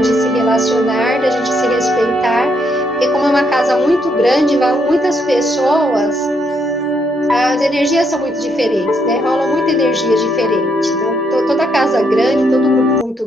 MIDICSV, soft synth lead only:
0, 0, Header, 1, 2, 480
1, 0, Start_track
1, 0, Key_signature, 1, "minor"
1, 0, Tempo, 500000
1, 12491, End_track
2, 0, Start_track
2, 0, Title_t, "Soft synth lead"
2, 0, Program_c, 0, 80
2, 0, Note_on_c, 0, 69, 110
2, 943, Note_on_c, 0, 78, 106
2, 958, Note_off_c, 0, 69, 0
2, 2434, Note_on_c, 0, 74, 82
2, 2449, Note_off_c, 0, 78, 0
2, 5978, Note_off_c, 0, 74, 0
2, 7029, Note_on_c, 0, 76, 123
2, 9028, Note_on_c, 0, 74, 113
2, 9043, Note_off_c, 0, 76, 0
2, 10023, Note_off_c, 0, 74, 0
2, 10027, Note_on_c, 0, 72, 76
2, 10540, Note_on_c, 0, 71, 80
2, 10555, Note_off_c, 0, 72, 0
2, 11024, Note_on_c, 0, 74, 109
2, 11038, Note_off_c, 0, 71, 0
2, 12491, Note_off_c, 0, 74, 0
2, 12491, End_track
0, 0, End_of_file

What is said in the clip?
de se relacionar, da gente se respeitar, porque como é uma casa muito grande, vão muitas pessoas, as energias são muito diferentes, né? Rola muita energia diferente. Então, toda casa grande, todo grupo muito